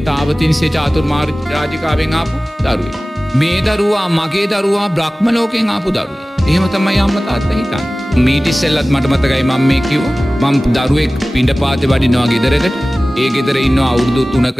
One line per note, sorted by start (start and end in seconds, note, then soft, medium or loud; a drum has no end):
0.00 0.13 G#1 medium
0.00 0.17 G#3 medium
0.00 0.18 A#3 medium
0.00 0.19 C4 medium
0.00 0.19 D#4 medium
0.00 0.20 G4 medium
0.06 closed hi-hat soft
0.17 0.37 F#1 medium
0.17 0.80 A3 medium
0.17 0.81 B3 medium
0.17 0.78 B3 medium
0.17 0.82 C#4 medium
0.17 0.82 E4 medium
0.17 cross-stick medium
0.17 closed hi-hat medium
0.21 0.83 G#4 medium
0.39 0.51 C#2 medium
0.39 closed hi-hat soft
0.53 0.82 E1 medium
0.53 open hi-hat soft
0.74 1.45 C4 medium
0.74 closed hi-hat soft
0.86 1.86 F1 loud
0.86 1.81 G#3 medium
0.86 1.82 A#3 medium
0.86 1.82 C4 medium
0.86 1.83 D#4 medium
0.86 kick medium
0.86 closed hi-hat medium
0.91 1.83 G4 loud
1.08 closed hi-hat soft
1.22 closed hi-hat medium
1.42 1.94 F4 loud
1.42 closed hi-hat soft
1.55 cross-stick medium
1.55 closed hi-hat medium
1.77 closed hi-hat soft
1.88 2.20 G1 medium
1.88 2.24 G#3 medium
1.88 2.25 A#3 medium
1.88 2.26 C4 medium
1.88 5.36 D#4 medium
1.88 kick medium
1.88 closed hi-hat medium
1.93 2.26 D#4 medium
1.93 2.27 G4 medium
2.12 closed hi-hat soft
2.25 2.44 A#1 medium
2.25 cross-stick soft
2.25 closed hi-hat medium
2.46 closed hi-hat soft
2.59 2.89 G#1 medium
2.59 3.54 G#3 medium
2.59 3.54 A#3 medium
2.59 3.55 C4 medium
2.59 3.55 D#4 medium
2.59 kick medium
2.59 closed hi-hat medium
2.63 3.56 F4 medium
2.82 closed hi-hat soft
2.93 muted fingered electric bass stroke soft
2.93 cross-stick medium
2.93 closed hi-hat medium
3.16 3.27 G1 medium
3.16 closed hi-hat soft
3.30 open hi-hat soft
3.50 3.61 E1 medium
3.50 closed hi-hat soft
3.62 kick medium
3.62 snare medium
5.38 6.08 D#4 medium
6.07 6.40 C#4 medium
6.38 6.67 F2 loud
6.38 8.08 C3 medium
6.38 8.07 D#3 medium
6.38 6.87 G3 medium
6.38 8.08 G#3 medium
6.38 6.87 G#3 medium
6.38 6.88 C4 medium
6.38 7.11 C4 loud
6.38 8.07 D#4 medium
6.38 6.89 D#4 medium
6.38 8.43 F4 medium
6.38 9.11 C5 medium
6.38 8.43 F5 medium
6.38 8.43 D#6 medium
6.38 kick loud
6.38 closed hi-hat medium
6.38 crash medium
6.42 6.89 F4 loud
6.61 closed hi-hat soft
6.75 closed hi-hat medium
6.95 7.06 C2 medium
6.95 7.38 G#3 medium
6.95 7.39 C4 medium
6.95 7.39 D#4 medium
6.95 7.37 G4 medium
6.95 kick loud
6.95 closed hi-hat soft
6.99 7.40 G#4 medium
7.08 7.81 D#4 loud
7.08 finger snap medium
7.08 muted fingered electric bass stroke soft
7.08 snare loud
7.08 closed hi-hat medium
7.29 7.59 C2 medium
7.29 closed hi-hat medium
7.41 8.05 G3 medium
7.41 8.05 G#3 medium
7.41 8.06 C4 medium
7.41 kick medium
7.41 closed hi-hat medium
7.45 8.07 D#4 medium
7.45 8.07 F4 medium
7.65 closed hi-hat soft
7.78 8.15 F4 loud
7.78 closed hi-hat medium
7.99 closed hi-hat medium
8.11 8.46 D#2 loud
8.11 8.47 D#3 medium
8.11 8.44 G#3 medium
8.11 8.46 C4 medium
8.11 8.79 D4 loud
8.11 8.45 G4 medium
8.11 kick medium
8.11 closed hi-hat medium
8.15 8.48 G#4 medium
8.34 closed hi-hat soft
8.45 8.75 A#1 loud
8.45 8.79 D3 medium
8.45 8.79 F3 medium
8.45 9.08 G#3 medium
8.45 9.09 A#3 medium
8.45 8.79 C4 medium
8.45 9.09 C4 medium
8.45 9.10 D4 medium
8.45 8.79 F4 medium
8.45 9.13 G#4 medium
8.45 9.13 A#5 medium
8.45 9.13 D6 medium
8.45 finger snap medium
8.45 snare loud
8.45 closed hi-hat medium
8.49 9.10 F4 medium
8.68 closed hi-hat soft
8.81 9.09 D2 loud
8.81 closed hi-hat medium
8.96 9.06 F4 medium
9.02 9.53 D#4 loud
9.02 snare soft
9.02 closed hi-hat soft
9.14 9.43 D#2 loud
9.14 11.52 A#2 medium
9.14 11.52 D#3 medium
9.14 9.63 G3 loud
9.14 11.52 G3 medium
9.14 9.64 A#3 medium
9.14 9.64 C#4 medium
9.14 11.52 D#4 medium
9.14 9.65 D#4 medium
9.14 11.88 F4 medium
9.14 13.93 D#5 medium
9.14 11.87 G5 medium
9.14 11.88 C#6 medium
9.14 kick loud
9.14 closed hi-hat medium
9.18 9.65 F4 loud
9.36 closed hi-hat medium
9.51 10.88 F4 loud
9.51 closed hi-hat medium
9.70 9.82 C#2 medium
9.70 10.13 G3 medium
9.70 10.14 A#3 medium
9.70 10.14 C#4 medium
9.70 10.15 D#4 medium
9.70 kick loud
9.70 closed hi-hat soft
9.75 10.16 F4 medium
9.83 finger snap medium
9.83 muted fingered electric bass stroke medium
9.83 snare loud
9.83 closed hi-hat medium
10.05 10.35 A#1 medium
10.05 closed hi-hat medium
10.17 11.44 G3 medium
10.17 11.44 A#3 medium
10.17 11.45 C#4 medium
10.17 11.45 D#4 medium
10.17 kick medium
10.17 closed hi-hat medium
10.21 10.28 F#4 medium
10.28 11.49 G4 medium
10.40 closed hi-hat soft
10.54 closed hi-hat medium
10.74 muted fingered electric bass stroke soft
10.74 closed hi-hat soft
10.87 11.16 C#2 loud
10.87 kick medium
10.87 closed hi-hat medium
11.09 closed hi-hat soft
11.20 finger snap medium
11.20 snare loud
11.20 closed hi-hat medium
11.43 11.54 D#2 medium
11.43 kick medium
11.43 closed hi-hat soft
11.55 11.85 E2 medium
11.55 11.87 G3 loud
11.55 11.88 A#3 medium
11.55 11.88 C#4 medium
11.55 11.89 D#4 medium
11.55 closed hi-hat medium
11.60 11.90 F4 loud
11.78 snare soft
11.78 closed hi-hat soft
11.90 12.19 F2 loud
11.90 13.59 C3 medium
11.90 13.59 F3 medium
11.90 12.39 G3 loud
11.90 13.59 G#3 medium
11.90 12.39 G#3 loud
11.90 12.40 C4 loud
11.90 12.41 D#4 loud
11.90 13.59 F4 medium
11.90 13.95 F4 medium
11.90 13.95 F5 medium
11.90 14.46 C6 medium
11.90 kick loud
11.90 closed hi-hat medium
11.94 12.41 F4 loud
12.12 closed hi-hat medium
12.26 12.99 A#4 loud
12.26 closed hi-hat medium
12.46 12.57 C2 medium
12.46 12.89 G3 medium
12.46 12.89 G#3 medium
12.46 12.90 C4 medium
12.46 12.91 D#4 medium
12.46 kick loud
12.46 closed hi-hat soft
12.50 12.91 F4 medium
12.59 finger snap medium
12.59 snare loud
12.59 closed hi-hat medium
12.81 13.11 C2 medium
12.81 closed hi-hat medium
12.93 13.56 F3 medium
12.93 13.57 G#3 medium
12.93 13.57 C4 medium
12.93 13.58 D#4 medium
12.93 kick medium
12.93 closed hi-hat medium
12.97 13.04 E4 medium
12.97 13.68 G#4 loud
13.04 13.62 F4 medium
13.16 closed hi-hat soft
13.30 closed hi-hat medium
13.50 closed hi-hat medium
13.62 13.99 D#2 medium
13.62 13.97 G3 medium
13.62 13.95 G#3 medium
13.62 13.97 C4 medium
13.62 13.99 D#4 medium
13.62 kick medium
13.62 closed hi-hat medium
13.66 13.99 F4 medium
13.66 14.37 G4 loud
13.87 closed hi-hat soft
13.96 14.27 A#1 loud
13.96 14.31 D3 medium
13.96 14.31 F3 medium
13.96 14.46 G#3 medium
13.96 14.31 G#3 medium
13.96 14.46 G#3 medium
13.96 14.46 A#3 medium
13.96 14.46 C4 medium
13.96 14.31 D4 medium
13.96 14.46 D4 medium
13.96 14.46 D5 medium
13.96 14.46 A#5 medium
13.96 finger snap medium
13.96 snare loud
13.96 closed hi-hat medium
14.01 14.46 F4 medium
14.20 closed hi-hat soft
14.33 14.46 D2 medium
14.33 14.46 F4 medium
14.33 closed hi-hat medium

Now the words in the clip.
තාවතින් සේ චාතුර් රාජිකාවෙන් ආපු දරුවේ. මේ දරුවා මගේ දරුවා බ්‍රහ්ම ලෝකෙන් ආපු දරුවේ. එහෙම තමයි අම්මතාත්ත හිතන්න. මීටිස්සෙල්ලත් මට මතකයි මං මේ කිව්ව මං දරුවෙක් පිඩ පාත වඩිනවා ගෙදරකට ඒ ගෙදර ඉන්න අවුරුදු තුනක